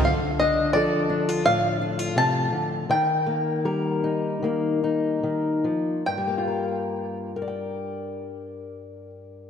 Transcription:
0.05 D3 F5
0.40 D4 D#5
0.73 F3 A4 D5
1.09 D4
1.29 F4
1.46 A2 D4 F5
1.81 D4
1.99 F4
2.16 C3 A5
2.52 D3
2.89 D#3 G5
3.27 A#3
3.65 G3 A#4
4.04 D#4
4.42 D#3 A#3
4.84 D#4
5.23 D#3
5.64 F3
6.06 G2 G5
6.18 G3
6.27 A#3
6.38 F4
6.48 A#4
7.36 A#4
7.42 D5
7.48 G5

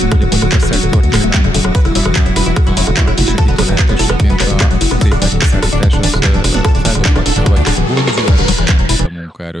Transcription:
Already playing: F#3 F#4
0.01 D1 F#3, closed hi-hat
0.12 D3, kick, cross-stick, closed hi-hat
0.22 D1 D3, closed hi-hat
0.32 D1 E3, open hi-hat
0.42 D1 D3, cross-stick, closed hi-hat
0.52 D3, kick, clap, closed hi-hat
0.63 D1 E3, cross-stick, closed hi-hat
0.73 D1 D4, open hi-hat
0.83 D1 D3, closed hi-hat
0.93 C#3, kick, cross-stick, closed hi-hat
1.03 D2 D3, closed hi-hat
1.14 D1 C#3, cross-stick, clap, open hi-hat
1.24 D1 A3, closed hi-hat
1.34 A3, kick, clap, closed hi-hat
1.44 D1 D3, cross-stick, closed hi-hat
1.54 E1 D3, open hi-hat
1.65 D1 F#3, cross-stick, closed hi-hat
1.75 E3 B4, kick, closed hi-hat
1.85 E1 D3 E4, cross-stick, closed hi-hat
1.95 E1 F#3 E4, open hi-hat
2.05 E1 E3, cross-stick
2.16 E3 E4, kick, clap, closed hi-hat
2.26 E1 F#3 E4, closed hi-hat
2.36 E1 E4 B4, cross-stick, open hi-hat
2.46 E1 E3 E4, closed hi-hat
2.56 D3, kick, cross-stick, closed hi-hat
2.67 E1 E3 E4, closed hi-hat
2.77 E1 F#3 E4, open hi-hat
2.87 E1 D3, cross-stick, closed hi-hat
2.97 E3 E4, kick, clap, closed hi-hat
3.07 E1 F#3 E4, cross-stick, closed hi-hat
3.18 F#1 E4, open hi-hat
3.28 E1 G3 E4, closed hi-hat
3.38 E3 A4, kick, cross-stick, closed hi-hat
3.48 E1 D3 B3, closed hi-hat
3.58 E1 F#3 B3, cross-stick, open hi-hat
3.69 E1 E3, closed hi-hat
3.79 E3 B3, kick, clap, closed hi-hat
3.89 E1 F#3 B3, cross-stick, closed hi-hat
3.99 E1 E4 A4, open hi-hat
4.09 E1 E3 B3, cross-stick, closed hi-hat
4.20 D3, kick, closed hi-hat
4.30 E1 E3 B3, closed hi-hat
4.40 E1 F#3 B3, cross-stick, clap, open hi-hat
4.50 E1 D3, closed hi-hat
4.60 E3 B3, kick, cross-stick, clap, closed hi-hat
4.71 E1 F#3 B3, closed hi-hat
4.81 F#1 E4, open hi-hat
4.91 E1 G3 B3, cross-stick, closed hi-hat
5.01 D3 A4, kick, closed hi-hat, riser
5.11 D1 C#3 D4, cross-stick, closed hi-hat
5.22 D1 E3 D4, open hi-hat
5.32 D1 D3, closed hi-hat
5.42 D3 D4, kick, cross-stick, clap, closed hi-hat
5.52 D1 E3 D4, closed hi-hat
5.62 D1 D4 A4, cross-stick, open hi-hat
5.73 D1 D3 D4, closed hi-hat
5.83 C#3, kick, closed hi-hat
5.93 D1 D3 D4, cross-stick, closed hi-hat
6.03 D1 E3 D4, open hi-hat
6.13 D1 C#3, cross-stick, closed hi-hat
6.24 D3 D4, kick, clap, closed hi-hat
6.34 D1 E3 D4, closed hi-hat
6.44 E1 D4, cross-stick, open hi-hat
6.54 D1 F#3 D4, closed hi-hat
6.65 D3 A4, kick, cross-stick, closed hi-hat
6.75 D1 C#3 D4, closed hi-hat
6.85 D1 E3 D4, open hi-hat
6.95 D1 D3, cross-stick, closed hi-hat
7.05 D3 D4, kick, clap, closed hi-hat
7.16 D1 E3 D4, cross-stick, closed hi-hat
7.26 D1 D4 A4, open hi-hat
7.36 D1 D3 D4, closed hi-hat
7.46 C#3, kick, cross-stick, closed hi-hat
7.56 D2 D3 D4, closed hi-hat
7.67 D1 D3 D4, cross-stick, clap, open hi-hat
7.77 D1 E3, closed hi-hat
7.97 snare
8.07 snare
8.18 snare
8.28 E3 D4, kick, closed hi-hat, crash, impact
8.38 E1 D3, closed hi-hat
8.48 E1 F#3, open hi-hat
8.58 E1 E3, cross-stick, closed hi-hat
8.69 E3, kick, clap, closed hi-hat
8.79 E1 F#3, closed hi-hat
8.89 E1 E4, open hi-hat
8.99 E1 E3, closed hi-hat

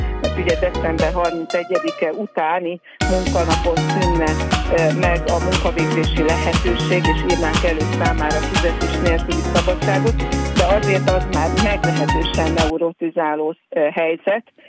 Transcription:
Already playing: G#1 G#3 D#4 F#4 A#4 B4 F#5
0.00 F#3 B3 D#4 G#4
0.24 D#2 D#5
0.36 F#3 B3 D#4 G#4
0.49 D#5, finger snap, kick
0.61 F#3 B3 D#4 G#4
0.74 C#2 C#3 F3 B3 C#4 F4 G#4 B4
0.87 C#2
1.00 C#5, kick, snare
1.25 F5
1.50 F5
1.75 D#5
1.88 D5
3.01 D#3 F#3 A#3 C#4 D#4 F#4 A#4 F#5, kick, closed hi-hat, crash, shaker
3.14 muted clean electric guitar stroke, shaker
3.27 D#2 D#3 C#4, open hi-hat, shaker
3.39 F#3 C#4 D#4 F4, shaker
3.51 G#5, kick, snare, clap, closed hi-hat, shaker
3.64 D#4, shaker
3.77 D#3 F#3 C#4 D#4 A#4 F#5, muted clean electric guitar stroke, open hi-hat, shaker
3.89 C#4 G#5, shaker
4.02 D#3 C#4 A#5, kick, clap, closed hi-hat, shaker
4.15 F#3 C#4 D#4 A#4, muted clean electric guitar stroke, shaker
4.27 D#2 D#3, open hi-hat, shaker
4.40 C#4 D#5, shaker
4.52 D#2 D#4 F#5, kick, snare, clap, closed hi-hat, shaker
4.65 F#3 C#4 D#4 A#4, muted clean electric guitar stroke, shaker
4.78 D#3, open hi-hat, shaker
4.90 C#4 F#4, shaker
5.03 D#3 F#3 B3 D#4 F#4 A#4 D#5, kick, closed hi-hat, shaker
5.16 muted clean electric guitar stroke, shaker
5.28 D#2 D#3 A#3, open hi-hat, shaker
5.41 F#3 B3 D#4 A#4, shaker
5.53 kick, snare, clap, closed hi-hat, shaker
5.66 B3, shaker
5.78 D#3 F#3 B3 D#4 A#4, muted clean electric guitar stroke, open hi-hat, shaker
5.91 A#3 B3, shaker
6.04 D#3, muted clean electric guitar stroke, kick, clap, closed hi-hat, shaker
6.16 F#3 B3 C#4 D#4 A#4, shaker
6.29 D#2 D#3 B3 A#5, open hi-hat, shaker
6.42 D#5, shaker
6.54 D#2 C#5, kick, snare, clap, closed hi-hat, shaker
6.67 F#3 A#3 B3 D#4 A#4, shaker
6.80 D#3, muted clean electric guitar stroke, open hi-hat, shaker
6.92 A#3 A#4, shaker
7.04 F#3 G#3 B3 D#4 G#4 B4 A#5, kick, closed hi-hat, shaker
7.17 muted clean electric guitar stroke, shaker
7.30 G#1 F#3 C#4 G#5, open hi-hat, shaker
7.42 F#3 B3 D#4 G#4, shaker
7.55 kick, snare, clap, closed hi-hat, shaker
7.68 D#4, shaker
7.80 G#2 F#3 B3 D#4 F#4, muted clean electric guitar stroke, open hi-hat, shaker
7.93 B3 C#4, shaker
8.05 F#3 C#4 F#5, kick, clap, closed hi-hat, shaker
8.18 F#3 B3 D#4 G#4, muted clean electric guitar stroke, shaker
8.30 G#1 F#3 G#5, open hi-hat, shaker
8.43 C#4 F#5, shaker
8.55 D#4 G#5, kick, snare, clap, closed hi-hat, shaker
8.68 F#3 B3 D#4 G#4, muted clean electric guitar stroke, shaker
8.81 C#2 C#3 F3 B3 C#4 G#4 F5, open hi-hat, shaker
8.94 D#4 F4, shaker
9.06 C#3 C#4 F5, kick, closed hi-hat, shaker
9.19 muted clean electric guitar stroke, shaker
9.31 C#2 C#3 F4, open hi-hat, shaker
9.44 F3 B3 C#4 F4, shaker
9.56 kick, snare, clap, closed hi-hat, shaker
9.69 D#4, shaker
9.81 C#3 F3 B3 C#4 G#4, muted clean electric guitar stroke, open hi-hat, shaker
9.94 B3 C#4, shaker
10.07 C#3, muted clean electric guitar stroke, kick, clap, closed hi-hat, shaker
10.19 F3 B3 C#4 G#4, shaker
10.32 C#2 C#3 C#4, open hi-hat, shaker
10.45 C#5, shaker
10.57 C#2, kick, snare, clap, closed hi-hat, shaker
10.70 F3 B3 C#4 G#4, shaker
10.83 C#3, muted clean electric guitar stroke, open hi-hat, shaker
10.95 B3 F4, shaker
11.08 D#3 F#3 A#3 C#4 D#4 F#4 A#4 F#5, kick, closed hi-hat, shaker
11.21 muted clean electric guitar stroke, shaker
11.33 D#2 D#3 C#4, open hi-hat, shaker
11.46 F#3 C#4 D#4 F#4, shaker
11.58 G#5, kick, snare, clap, closed hi-hat, shaker
11.71 D#4, shaker
11.83 D#3 F#3 C#4 D#4 F#4 F#5, muted clean electric guitar stroke, open hi-hat, shaker
11.96 C#4 G#5, shaker
12.09 D#3 C#4 A#5, kick, clap, closed hi-hat, shaker
12.21 F#3 C#4 D#4 A#4, muted clean electric guitar stroke, shaker
12.34 D#2 D#3, open hi-hat, shaker
12.47 C#4 D#5, shaker
12.59 D#2 D#4 F#5, kick, snare, clap, closed hi-hat, shaker

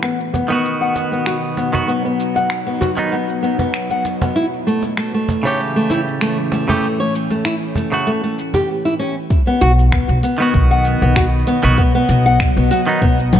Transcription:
Already playing: B2 F#3 B4
0.03 B3, finger snap, shaker
0.20 shaker
0.26 D#4
0.33 B3, cajon bass, shaker
0.48 D#3 B3 F#4, cajon slap, shaker
0.65 shaker
0.81 F#5, shaker
0.96 cajon slap, shaker
1.12 B3, shaker
1.26 F#4, finger snap, shaker
1.44 shaker
1.57 B3, cajon slap, shaker
1.64 F#5
1.73 D#3 B3 F#4, cajon bass, shaker
1.88 B3, shaker
2.05 B3, shaker
2.20 shaker
2.36 F#5, cajon slap, shaker
2.50 finger snap, shaker
2.67 B3, shaker
2.81 F#4, cajon bass, shaker
2.97 D#3 B3 D#4, cajon slap, shaker
3.12 B3, shaker
3.30 shaker
3.43 B3, shaker
3.59 B3, cajon bass, shaker
3.74 finger snap, shaker
3.90 F#5, cajon slap, shaker
4.05 cajon slap, shaker
4.22 B3, cajon bass, shaker
4.35 A2 E4, shaker
4.53 shaker
4.67 E3 A3 C#4, shaker
4.83 cajon slap, shaker
4.97 A3, finger snap, shaker
5.14 A3, shaker
5.29 cajon bass, shaker
5.43 C#3 A3 C#5, cajon slap, shaker
5.47 G4
5.60 shaker
5.76 A3, shaker
5.90 E4, cajon slap, shaker
6.08 shaker
6.21 A3, finger snap, shaker
6.39 shaker
6.47 G5
6.52 A3, cajon slap, shaker
6.68 C#3 A3 G4, cajon bass, shaker
6.84 shaker
7.00 C#5, shaker
7.15 shaker
7.30 A3, cajon slap, shaker
7.45 E4, finger snap, shaker
7.63 shaker
7.75 A3, cajon bass, shaker
7.92 C#3 A3 F#4, cajon slap, shaker
8.07 A3, shaker
8.23 A3, shaker
8.39 shaker
8.54 G4, cajon bass, shaker
8.85 E4
8.99 C#4
9.30 B2, kick, shaker
9.47 B3
9.61 B1 F#4, closed hi-hat, shaker
9.67 D#5
9.79 shaker
9.92 B3, finger snap, kick, shaker
9.96 F#3
10.09 B1
10.23 B3, closed hi-hat, shaker
10.38 D#3 B3, shaker
10.42 F#4
10.54 B1, kick, shaker
10.69 F#5, shaker
10.75 B4
10.85 closed hi-hat, shaker
11.02 B1 B3, shaker
11.16 F#4, finger snap, kick, shaker
11.47 B3, closed hi-hat, shaker
11.63 B1 D#3 B3 F#4, shaker
11.78 B3, kick, shaker
11.95 B3
12.09 B1, closed hi-hat, shaker
12.26 F#5, shaker
12.40 finger snap, kick, shaker
12.57 B1 B3
12.71 F#4, closed hi-hat, shaker
12.87 D#3 B3 D#4, shaker
13.02 B1 B3, kick, shaker
13.19 shaker
13.33 B3, closed hi-hat, low conga, shaker

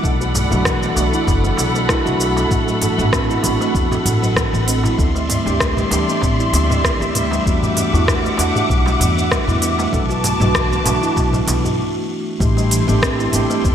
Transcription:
Already playing: F#5
0.03 B1 A3 D4 A4 D5 B5, kick, darbuka ka, cabasa
0.20 F#4, darbuka ka, cabasa
0.35 A3, darbuka tek, darbuka dum, cabasa
0.50 B1 F#3 A3 D4 F#4, darbuka ka, darbuka dum, cabasa
0.65 E3, kick, cross-stick, cabasa
0.82 B3, cabasa
0.94 B1 A3 B3 D4, darbuka tek, cabasa
0.98 F#4
1.13 E4, darbuka ka, cabasa
1.27 F#1 B3, kick, darbuka tek, cabasa
1.44 A3, cabasa
1.57 B1 A3, darbuka ka, darbuka tek, cabasa
1.75 A3, cabasa
1.88 A3 D4 E4 F#4, kick, cross-stick, cabasa
2.05 B1 A3 D4 F#4, cross-stick, cabasa
2.20 A4, cabasa
2.37 B3, darbuka tek, cabasa
2.50 A1 A3 D4 F#4, kick, mid tom, cabasa
2.67 F#3, cabasa
2.82 E3, open hi-hat, darbuka dum, cabasa
2.98 A1 A3 B3 D4 F#4, mid tom, darbuka dum, cabasa
3.12 C4, kick, cross-stick, cabasa
3.30 E4, cabasa
3.42 A1 A3 B3 D4 F#4, mid tom, open hi-hat, darbuka tek, cabasa
3.61 A3, cabasa
3.75 E2 A3, kick, cabasa
3.91 F#4, mid tom, darbuka tek, cabasa
4.05 A1 A3, open hi-hat, darbuka ka, darbuka dum, cabasa
4.22 F#3, cabasa
4.36 E3, kick, cross-stick, mid tom, cabasa
4.53 A1 B3, darbuka ka, cabasa
4.67 C4, open hi-hat, cabasa
4.83 E4, mid tom, darbuka ka, darbuka tek, cabasa
4.97 D2 G3 A3 B3 D4 A4 D5 E5 C6, kick, darbuka ka, cabasa
5.15 A3, darbuka ka, cabasa
5.29 A3, mid tom, open hi-hat, darbuka tek, darbuka dum, cabasa
5.45 D2 A3 D4 G4, darbuka ka, darbuka dum, cabasa
5.60 A3, kick, cross-stick, cabasa
5.77 G3, mid tom, cabasa
5.89 D2 E3 A3 D4, open hi-hat, darbuka tek, cabasa
5.93 G4
6.08 B3, darbuka ka, cabasa
6.21 A1 C4, kick, mid tom, darbuka tek, cabasa
6.39 E4, cabasa
6.52 D2 B3, open hi-hat, darbuka ka, darbuka tek, cabasa
6.70 A3, mid tom, cabasa
6.84 A3, kick, cross-stick, cabasa
7.00 D2 G4, cross-stick, cabasa
7.15 A3, mid tom, open hi-hat, cabasa
7.31 G3, darbuka tek, cabasa
7.45 E2 E3 A3 D4 F#4 F#5 D6, kick, cabasa
7.63 B3, mid tom, cabasa
7.77 B3, open hi-hat, darbuka dum, cabasa
7.93 E2 A3 D4 E4 F#4, darbuka dum, cabasa
8.08 B3, kick, cross-stick, mid tom, cabasa
8.24 A3, cabasa
8.36 E2 A3 D4, open hi-hat, darbuka tek, cabasa
8.40 F#5
8.55 G4, mid tom, cabasa
8.69 B1 A3, kick, cabasa
8.86 G3, darbuka tek, cabasa
9.00 E2 E3, mid tom, open hi-hat, darbuka ka, darbuka dum, cabasa
9.17 B3, cabasa
9.31 B3, kick, cross-stick, cabasa
9.47 E2 E4, mid tom, darbuka ka, cabasa
9.62 B3, open hi-hat, cabasa
9.78 A3, darbuka ka, darbuka tek, cabasa
9.92 B1 A3 D4 F#4 A4 B4 A5 D6, kick, mid tom, darbuka ka, cabasa
10.09 F#4, darbuka ka, cabasa
10.24 A3, open hi-hat, darbuka tek, darbuka dum, cabasa
10.40 B1 F#3 A3 D4 F#4, mid tom, darbuka ka, darbuka dum, cabasa
10.54 E3, kick, cross-stick, cabasa
10.71 B3, cabasa
10.84 B1 A3 B3 D4, mid tom, open hi-hat, darbuka tek, cabasa
10.88 F#4
11.02 E4, darbuka ka, cabasa
11.16 B1 B3, kick, darbuka tek, cabasa
11.33 A3, mid tom, cabasa
11.47 B1 A3, open hi-hat, darbuka ka, darbuka tek, cabasa
11.64 F#4, darbuka dum, cabasa
12.40 A1 A3 D4 E4 G4 A4 G5 C6, kick, mid tom, cabasa
12.57 G3, cabasa
12.71 E3, open hi-hat, cabasa
12.87 A1 A3 B3 D4 G4, mid tom, cabasa
13.02 C4, kick, cross-stick, cabasa
13.19 E4, cabasa
13.31 A1 A3 B3 D4 G4, mid tom, open hi-hat, cabasa
13.50 A3, cabasa
13.64 E2 A3, kick, cabasa

